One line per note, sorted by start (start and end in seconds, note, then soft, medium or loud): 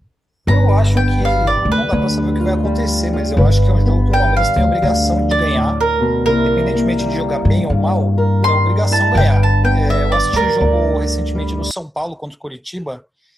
0.47 1.53 G1 loud
0.47 3.37 G2 medium
0.47 3.35 B4 medium
0.47 0.95 A#5 medium
0.94 3.34 B3 medium
0.94 1.20 G5 medium
1.21 2.64 G3 medium
1.21 1.46 F5 medium
1.47 1.69 D5 medium
1.65 1.77 D2 medium
1.72 3.11 B4 medium
1.92 3.38 D2 medium
1.92 3.35 D3 medium
2.40 3.12 F4 medium
2.65 4.11 G3 medium
3.13 3.35 F4 medium
3.37 4.42 G1 loud
3.37 5.54 G2 medium
3.37 5.28 B4 medium
3.85 6.24 B3 medium
4.11 6.26 G3 medium
4.11 4.35 G5 medium
4.37 5.29 F5 medium
4.56 4.68 D2 medium
4.82 6.26 D2 medium
4.82 6.24 D3 medium
5.31 5.77 D5 medium
5.55 6.00 A2 medium
5.81 6.25 A#4 medium
6.00 6.27 B2 medium
6.26 7.31 C2 loud
6.26 7.71 C3 medium
6.26 6.98 G3 medium
6.26 6.73 A#3 medium
6.26 8.90 E4 medium
6.26 7.67 A#4 medium
6.74 9.16 A#3 medium
6.99 8.42 G3 medium
7.45 7.57 G2 medium
7.70 9.16 G2 medium
7.70 9.15 G2 medium
8.18 9.13 A#4 medium
8.42 9.89 G3 medium
8.42 8.91 C6 loud
8.91 9.13 E4 medium
8.91 9.16 A5 medium
9.15 10.21 G1 loud
9.15 11.71 G2 medium
9.15 11.07 B4 medium
9.15 9.40 G5 medium
9.43 9.64 A5 medium
9.63 11.71 B3 medium
9.63 9.88 G5 medium
9.89 11.35 G3 medium
9.89 10.13 E5 medium
10.12 10.36 D5 medium
10.33 10.46 D2 medium
10.33 11.71 A#4 medium
10.33 11.71 D5 medium
10.60 11.71 D2 medium
10.60 11.71 D3 medium
11.35 11.71 G3 medium